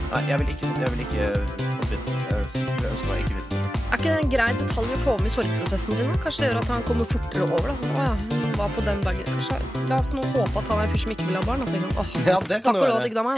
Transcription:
0.04 closed hi-hat, shaker
0.14 fm bass D3, analog polysynth C4 D4 F4 A4, open hi-hat, shaker
0.28 closed hi-hat, shaker
0.39 fm bass D2, kick, closed hi-hat, shaker
0.52 closed hi-hat, shaker
0.62 fm bass D3, analog polysynth C4 D4 F4 A4, open hi-hat, shaker
0.75 fm bass D3, closed hi-hat, shaker
0.87 fm bass D3, kick, snare, clap, closed hi-hat, shaker
0.99 analog polysynth C4 D4 F4 A4, closed hi-hat, shaker
1.11 fm bass C#2, open hi-hat, shaker
1.24 closed hi-hat, shaker
1.35 fm bass C2, analog polysynth C4 E4 G4 B4, kick, closed hi-hat, shaker
1.48 closed hi-hat, shaker
1.59 fm bass C3, analog polysynth C4 E4 G4 B4, open hi-hat, shaker
1.72 closed hi-hat, shaker
1.82 fm bass C2, kick, snare, clap, closed hi-hat, shaker
1.96 closed hi-hat, shaker
2.06 fm bass C3, analog polysynth C4 E4 G4 B4, open hi-hat, shaker
2.20 closed hi-hat, shaker
2.31 fm bass C2, kick, closed hi-hat, shaker
2.44 closed hi-hat, shaker
2.54 fm bass C3, analog polysynth C4 E4 G4 C5, open hi-hat, shaker
2.67 fm bass C3, closed hi-hat, shaker
2.79 fm bass C3, kick, snare, clap, closed hi-hat, shaker
2.91 analog polysynth C4 E4 G4 C5, closed hi-hat, shaker
3.03 fm bass G1, analog polysynth D4 F4 G4 C5, open hi-hat, shaker
3.16 closed hi-hat, shaker
3.27 kick, closed hi-hat, shaker
3.40 closed hi-hat, shaker
3.51 fm bass G2, analog polysynth D4 F4 G4 D5, open hi-hat, shaker
3.64 closed hi-hat, shaker
3.74 fm bass G1, kick, snare, clap, closed hi-hat, shaker
3.88 closed hi-hat, shaker
3.98 fm bass G2, analog polysynth D4 F4 G4 C5, open hi-hat, shaker
4.12 closed hi-hat, shaker
4.23 fm bass G1, kick, closed hi-hat, shaker
4.36 closed hi-hat, shaker
4.47 fm bass G2, analog polysynth D4 F4 G4 C5, open hi-hat, shaker
4.59 fm bass G2, closed hi-hat, shaker
4.70 fm bass G2, kick, snare, clap, closed hi-hat, shaker
4.83 analog polysynth D4 F4 G4 C5, clap, closed hi-hat, shaker
4.95 fm bass A#1, open hi-hat, shaker
5.07 closed hi-hat, shaker
5.18 fm bass A1, analog polysynth E4 G4 A4 C5, kick, closed hi-hat, shaker
5.31 closed hi-hat, shaker
5.42 fm bass A2, analog polysynth E4 G4 A4 C5, open hi-hat, shaker
5.55 closed hi-hat, shaker
5.66 fm bass A1, kick, snare, clap, closed hi-hat, shaker
5.79 closed hi-hat, shaker
5.90 fm bass A2, analog polysynth E4 G4 A4 C5, open hi-hat, shaker
6.03 closed hi-hat, shaker
6.14 fm bass A1, kick, closed hi-hat, shaker
6.27 closed hi-hat, shaker
6.38 fm bass A2, analog polysynth E4 G4 A4 C5, open hi-hat, shaker
6.51 fm bass A2, closed hi-hat, shaker
6.62 fm bass A2, kick, snare, clap, closed hi-hat, shaker
6.75 analog polysynth E4 G4 A4 C5, closed hi-hat, shaker
6.86 fm bass D#2, open hi-hat, shaker
6.99 closed hi-hat, shaker
7.10 fm bass D2, analog polysynth D4 F4 A4 C5, kick, closed hi-hat, shaker
7.23 closed hi-hat, shaker
7.34 fm bass D3, analog polysynth D4 F4 A4 B4, open hi-hat, shaker
7.47 closed hi-hat, shaker
7.58 fm bass D2, kick, snare, clap, closed hi-hat, shaker
7.71 closed hi-hat, shaker
7.82 fm bass D3, analog polysynth D4 F4 A4 B4, open hi-hat, shaker
7.95 closed hi-hat, shaker
8.06 fm bass D2, kick, closed hi-hat, shaker
8.19 closed hi-hat, shaker
8.30 fm bass D3, analog polysynth D4 F4 A4 C5, open hi-hat, shaker
8.43 fm bass D3, closed hi-hat, shaker
8.54 fm bass D3, kick, snare, clap, closed hi-hat, shaker
8.67 analog polysynth D4 F4 A4 C5, closed hi-hat, shaker
8.78 fm bass C#2, open hi-hat, shaker
8.91 closed hi-hat, shaker
9.02 fm bass C2, analog polysynth C4 E4 G4 B4, kick, closed hi-hat, shaker
9.15 closed hi-hat, shaker
9.26 fm bass C3, analog polysynth C4 E4 G4 B4, open hi-hat, shaker
9.39 closed hi-hat, shaker
9.50 fm bass C2, kick, snare, clap, closed hi-hat, shaker
9.63 closed hi-hat, shaker
9.74 fm bass C3, analog polysynth C4 E4 G4 B4, open hi-hat, shaker
9.88 closed hi-hat, shaker
9.98 fm bass C2, kick, closed hi-hat, shaker
10.11 closed hi-hat, shaker
10.22 fm bass C3, analog polysynth C4 E4 G4 D5, open hi-hat, shaker
10.35 fm bass C3, closed hi-hat, shaker
10.46 fm bass C3, kick, snare, clap, closed hi-hat, shaker
10.59 analog polysynth C4 E4 G4 B4, closed hi-hat, shaker
10.70 fm bass E2, analog polysynth D4 E4 G#4 B4, open hi-hat, shaker
10.83 closed hi-hat, shaker
10.95 kick, closed hi-hat, shaker
11.07 closed hi-hat, shaker
11.18 fm bass E3, analog polysynth D4 E4 G#4 B4, open hi-hat, shaker
11.31 closed hi-hat, shaker
11.42 fm bass E2, kick, snare, clap, closed hi-hat, shaker
11.55 closed hi-hat, shaker
11.66 fm bass E3, analog polysynth D4 E4 G#4 D5, open hi-hat, shaker
11.80 closed hi-hat, shaker
11.90 fm bass E2, kick, snare, closed hi-hat, shaker
12.03 closed hi-hat, shaker
12.14 fm bass E3, analog polysynth D4 E4 G#4 B4, snare, open hi-hat, shaker
12.28 fm bass E3, closed hi-hat, shaker

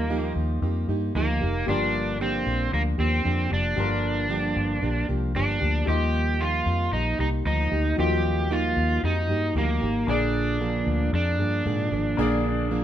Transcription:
Already playing: fingered electric bass D#2, grand piano G3 F4 D#5, electric slide guitar A#3, steel-string acoustic guitar G4
0.09 steel-string acoustic guitar D#3 F3 A#3 D#4 G4
0.36 fingered electric bass D#2
0.62 fingered electric bass F2, steel-string acoustic guitar F3 A#3 D#4 G4
0.88 fingered electric bass G2, steel-string acoustic guitar A#3 D#4 G4
1.15 fingered electric bass D2, steel-string acoustic guitar D#3 F3 A#3 D#4 G4
1.41 fingered electric bass F1, steel-string acoustic guitar A#3 D#4 G4
1.67 fingered electric bass G1, steel-string acoustic guitar G2 D3 F3 A#3 D4 G4, grand piano G3 F4
1.71 grand piano A#4
2.20 steel-string acoustic guitar G2 D3 F3 A#3 D4 G4, electric slide guitar C4
2.46 fingered electric bass A#1
2.72 fingered electric bass D2, steel-string acoustic guitar F3 A#3 D4 G4
2.98 fingered electric bass D#2, steel-string acoustic guitar F3 A#3 D4 G4, electric slide guitar C4
3.24 fingered electric bass F2, steel-string acoustic guitar G2 D3 F3 A#3 D4 G4
3.50 fingered electric bass F1, steel-string acoustic guitar F3 A#3 D4 G4
3.76 fingered electric bass G1, steel-string acoustic guitar G2 D3 F3 A#3 D4 G4, grand piano G3 F4 A#4
4.29 steel-string acoustic guitar G2 D3 F3 A#3 D4 G4
4.57 fingered electric bass G1
4.81 fingered electric bass A#1, steel-string acoustic guitar F3 A#3 D4 G4
5.08 fingered electric bass C2, steel-string acoustic guitar F3 A#3 D4 G4
5.35 fingered electric bass G1, steel-string acoustic guitar G2 D3 F3 A#3 D4 G4
5.61 fingered electric bass D2, steel-string acoustic guitar F3 A#3 D4 G4
5.86 fingered electric bass D#2, steel-string acoustic guitar D#3 F3 A#3 D#4 G4, grand piano G3 F4
5.90 grand piano D#5
6.40 steel-string acoustic guitar D#3 F3 A#3 D#4 G4, electric slide guitar F4
6.66 fingered electric bass F2
6.92 fingered electric bass A#1, steel-string acoustic guitar F3 A#3 D#4 G4
7.19 fingered electric bass C2, steel-string acoustic guitar A#3 D#4 G4
7.45 fingered electric bass D2, steel-string acoustic guitar D#3 F3 A#3 D#4 G4
7.71 fingered electric bass D2, steel-string acoustic guitar A#3 D#4 G4
7.96 fingered electric bass D#2, steel-string acoustic guitar D#3 F3 A#3 D#4 G4, grand piano F#3 F4 D#5
8.03 grand piano G3
8.50 steel-string acoustic guitar D#3 F3 A#3 D#4 G4, electric slide guitar F4
8.77 fingered electric bass D#2
9.03 fingered electric bass F2, steel-string acoustic guitar F3 A#3 D#4 G4
9.29 fingered electric bass G2, steel-string acoustic guitar A#3 D#4 G4
9.55 fingered electric bass D2, steel-string acoustic guitar D#3 F3 A#3 D#4 G4
9.81 fingered electric bass G#1, steel-string acoustic guitar A#3 D#4 G4
10.07 fingered electric bass A#1, steel-string acoustic guitar A#2 D3 F3 A#3 D4 G#4, grand piano A#3 G#4 D5
10.61 steel-string acoustic guitar A#2 D3 F3 A#3 D4 G#4
10.87 fingered electric bass D2
11.12 fingered electric bass F2, steel-string acoustic guitar F3 A#3 D4 G#4
11.39 fingered electric bass G2, steel-string acoustic guitar F3 A#3 D4 G#4
11.65 fingered electric bass G#2, steel-string acoustic guitar A#2 D3 F3 A#3 D4 G#4
11.92 fingered electric bass G#1, steel-string acoustic guitar F3 A#3 D4 G#4
12.17 fingered electric bass A#1, steel-string acoustic guitar A#2 D3 F3 A#3 D4 G#4, grand piano A#3 G#4 D5
12.70 steel-string acoustic guitar A#2 D3 F3 A#3 D4 G#4

